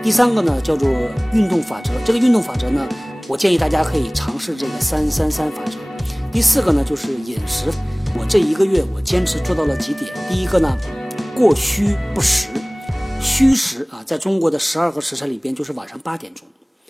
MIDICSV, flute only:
0, 0, Header, 1, 2, 480
1, 0, Start_track
1, 0, Key_signature, 2, "minor"
1, 0, Tempo, 689655
1, 575, Time_signature, 4, 2, 24, 8
1, 9416, End_track
2, 0, Start_track
2, 0, Title_t, "Flute"
2, 0, Program_c, 0, 73
2, 0, Note_on_c, 0, 74, 96
2, 208, Note_off_c, 0, 74, 0
2, 577, Note_on_c, 0, 76, 108
2, 792, Note_off_c, 0, 76, 0
2, 809, Note_on_c, 0, 78, 92
2, 1984, Note_off_c, 0, 78, 0
2, 2003, Note_on_c, 0, 81, 78
2, 2225, Note_off_c, 0, 81, 0
2, 6337, Note_on_c, 0, 76, 104
2, 6552, Note_off_c, 0, 76, 0
2, 6572, Note_on_c, 0, 74, 98
2, 7890, Note_off_c, 0, 74, 0
2, 8257, Note_on_c, 0, 76, 110
2, 8472, Note_off_c, 0, 76, 0
2, 8490, Note_on_c, 0, 78, 96
2, 9416, Note_off_c, 0, 78, 0
2, 9416, End_track
0, 0, End_of_file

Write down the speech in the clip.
第三个呢，叫做运动法则。这个运动法则呢，我建议大家可以尝试这个三三三法则。第四个呢，就是饮食。我这一个月我坚持做到了几点。第一个呢，过虚不食。虚食啊，在中国的十二个时辰里边，就是晚上八点钟，